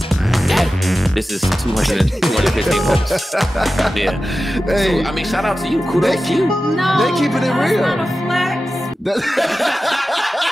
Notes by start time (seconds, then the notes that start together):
0.01 snare, closed hi-hat
0.11 F#1, kick, closed hi-hat
0.34 clap, closed hi-hat, open hi-hat
0.48 F#1, snare, closed hi-hat
0.58 kick, snare, clap, closed hi-hat
0.72 F#2
0.82 closed hi-hat, open hi-hat
0.95 F#1, snare, open hi-hat
1.06 kick, closed hi-hat
1.29 closed hi-hat, open hi-hat
1.43 F#1, snare, closed hi-hat
1.53 kick, snare, clap, closed hi-hat
1.67 snare
1.77 closed hi-hat, open hi-hat
1.90 snare, closed hi-hat
2.00 kick, closed hi-hat
2.24 snare, clap, closed hi-hat, open hi-hat
2.37 F#1, snare, closed hi-hat
2.47 kick, snare, clap, closed hi-hat
2.61 F#1, snare, closed hi-hat
2.71 G#4, snare, closed hi-hat, open hi-hat
2.85 G#4, open hi-hat
2.94 kick, snare, closed hi-hat
3.08 snare
3.18 closed hi-hat, open hi-hat
3.32 closed hi-hat
3.42 F#1, kick, snare, clap, closed hi-hat, open hi-hat
3.65 F#1, snare, closed hi-hat, open hi-hat
3.79 snare, closed hi-hat
3.89 C3 F3 G#3 F4, impact
6.49 G#4
6.63 G#4
6.96 F4
7.10 F4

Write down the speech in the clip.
man. Yeah. This is 200 and 215 votes. Yeah. Hey, So, I mean, shout out to you. Kudos They to you. no, They keeping it that's real. not a flex.